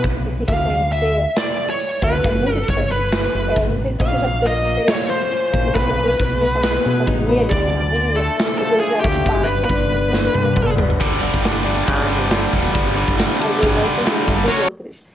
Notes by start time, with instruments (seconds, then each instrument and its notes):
0.04 fingered electric bass B1, kick, open hi-hat
0.48 fingered electric bass D2, lead electric guitar F5, kick, open hi-hat
0.92 lead electric guitar E5, open hi-hat
1.36 lead electric guitar D5, snare, open hi-hat
1.70 lead electric guitar C#5
1.80 open hi-hat
2.02 fingered electric bass D2, lead electric guitar B4, kick
2.24 fingered electric bass G1, kick, open hi-hat
2.54 lead electric guitar A4
2.68 fingered electric bass G1, lead electric guitar C#5, kick, open hi-hat
2.92 lead electric guitar B4
3.12 snare, open hi-hat
3.34 fingered electric bass F#1
3.56 fingered electric bass G1, kick, open hi-hat
3.78 fingered electric bass A1
3.99 fingered electric bass A#1, steel-string acoustic guitar A#2, lead electric guitar F5, kick, open hi-hat
4.43 steel-string acoustic guitar A#2, open hi-hat
4.47 lead electric guitar D#5
4.65 steel-string acoustic guitar A#3
4.86 steel-string acoustic guitar A#2, lead electric guitar C#5, snare, open hi-hat
5.08 steel-string acoustic guitar F3, lead electric guitar C5
5.30 steel-string acoustic guitar C#4, open hi-hat
5.52 fingered electric bass A#1, steel-string acoustic guitar A#3, kick
5.74 fingered electric bass B1, steel-string acoustic guitar B2, lead electric guitar B4, kick, open hi-hat
6.18 fingered electric bass B1, steel-string acoustic guitar B2, kick, open hi-hat
6.41 steel-string acoustic guitar B3
6.62 steel-string acoustic guitar B2, lead electric guitar B4, snare, open hi-hat
6.85 fingered electric bass B2, steel-string acoustic guitar F#3
7.07 fingered electric bass A1, steel-string acoustic guitar D#4, kick, open hi-hat
7.28 steel-string acoustic guitar B3
7.50 fingered electric bass D2, steel-string acoustic guitar D3, lead electric guitar D5, kick, open hi-hat
7.94 steel-string acoustic guitar D3, open hi-hat
8.16 steel-string acoustic guitar A3, lead electric guitar A4
8.38 steel-string acoustic guitar D3, snare, open hi-hat
8.58 steel-string acoustic guitar F3, lead electric guitar A4
8.80 steel-string acoustic guitar D4, lead electric guitar G#4, open hi-hat
9.00 steel-string acoustic guitar A3, lead electric guitar G4, kick
9.05 fingered electric bass D2
9.25 fingered electric bass G1, steel-string acoustic guitar G2, kick, open hi-hat
9.43 lead electric guitar B4
9.65 steel-string acoustic guitar D3, lead electric guitar B4
9.69 fingered electric bass G1, kick, open hi-hat
9.90 steel-string acoustic guitar B3
10.12 steel-string acoustic guitar D3, snare
10.34 fingered electric bass G2, steel-string acoustic guitar G3, high tom
10.45 high tom
10.55 fingered electric bass G1, steel-string acoustic guitar D4, kick, mid tom
10.77 steel-string acoustic guitar B3, floor tom
10.90 floor tom
11.00 fingered electric bass G1, distorted electric guitar G2 D3 G3, kick, crash
11.22 fingered electric bass G1, distorted electric guitar G2 D3 G3, ride
11.34 fingered electric bass G1, kick
11.43 distorted electric guitar G2 D3 G3, snare, ride
11.64 distorted electric guitar G2 D3 G3, ride
11.86 fingered electric bass G1, distorted electric guitar G2 D3 G3, kick, ride
12.09 distorted electric guitar G2 D3 G3, ride
12.30 distorted electric guitar G2 D3 G3, snare, ride
12.53 fingered electric bass E1, distorted electric guitar G2 D3 G3, kick, ride
12.73 fingered electric bass G1, distorted electric guitar G2 D3 G3, kick, ride
12.96 distorted electric guitar G2 D3 G3, ride
13.08 fingered electric bass G1, kick
13.17 distorted electric guitar G2 D3 G3, snare, ride
13.40 distorted electric guitar G2 D3 G3, ride
13.62 fingered electric bass G1, distorted electric guitar G2 D3 G3, kick, ride
13.83 distorted electric guitar G2 D3 G3, ride
14.05 distorted electric guitar G2 D3 G3, snare, ride
14.27 fingered electric bass G1, distorted electric guitar G2 D3 G3, kick, ride
14.48 distorted electric guitar F#3 A3 C#4 F#4, string section A4 F#5 C#6, lead electric guitar C#5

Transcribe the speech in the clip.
e se reconhecer é, é muito diferente. É, eu não sei se você já teve essa experiência, mas as pessoas que se reconhecem como negras na rua, às vezes elas passam e sorriem umas para as outras. Ah, não, nunca tive. Nunca Às tive. vezes elas sorriem umas para as outras.